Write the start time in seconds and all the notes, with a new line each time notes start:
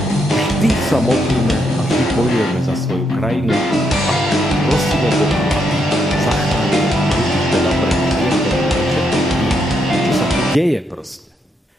0.09 C2 G2 D3, open hi-hat
0.30 G1 G2 D3 G3, snare, open hi-hat
0.50 B1 G2 D3, kick, open hi-hat
0.69 F1 F2 C3 F3, kick, open hi-hat
0.89 F1 F2 C3, open hi-hat
1.09 F1 F2 C3, snare, open hi-hat
1.30 F1 F2 C3, kick, open hi-hat
1.50 F1 F2 C3, kick, open hi-hat
1.70 A1 F2 C3, open hi-hat
1.88 F1 F2 C3 F3, snare, open hi-hat
2.10 A1 F2 C3, kick, open hi-hat
2.29 F2 C3 F3
2.50 F2 C3
2.70 F2 C3
2.89 F2 C3
3.10 F2 C3
3.31 F2 C3
3.50 F2 C3 F3 F4 F5, snare
3.70 F2 C3 E4 E5, snare
3.91 G1 G2 D3 G3 D4 D5, kick, crash
4.11 G1 F4 F5, crash
4.30 G1 E4 E5, snare, crash
4.51 G1 D4 D5, kick, crash
4.71 G1 B3 B4, kick, crash
4.91 G1 E4 E5, kick, crash
5.11 D2, snare, crash
5.30 F2 G2 D3 G3 D4 D5, kick, crash
5.51 G1 G2 D3 G3, kick, crash
5.70 G1, crash
5.91 G1, snare, crash
6.11 G1 D4 D5, kick, crash
6.31 G1, kick, crash
6.51 D2, kick, crash
6.71 D2 F4 F5, snare, crash
6.90 G1 G2 D3 G3 E4 E5, kick, crash
7.10 F1 F2 C3 F3, kick, crash
7.30 F1 D4 D5, crash
7.51 F1 F4 F5, snare, crash
7.71 F1 E4 E5, kick, crash
7.91 F1, kick, crash
8.11 F1, kick, crash
8.21 D4 D5
8.31 C2, snare, crash
8.49 D2 C3 F3 C4 C5, kick, crash
8.54 F2
8.69 F1 F2 C3 F3, kick, crash
8.91 F1, crash
9.11 F1, snare, crash
9.31 F1, kick, crash
9.51 F1, kick, crash
9.71 C2, kick, crash
9.90 C2 F4 F5, snare
10.09 B1 F2 C3 F3 E4 E5, snare
10.30 C2 C3 G3 C4, kick, splash, crash
10.34 D4 D5
10.50 C2, crash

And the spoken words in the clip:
vždy sa modlíme a vždy bojujeme za svoju krajinu a prosíme Boha, aby zachránil ľudí teda pred hriechom a pred všetkým tým, čo sa tu deje proste.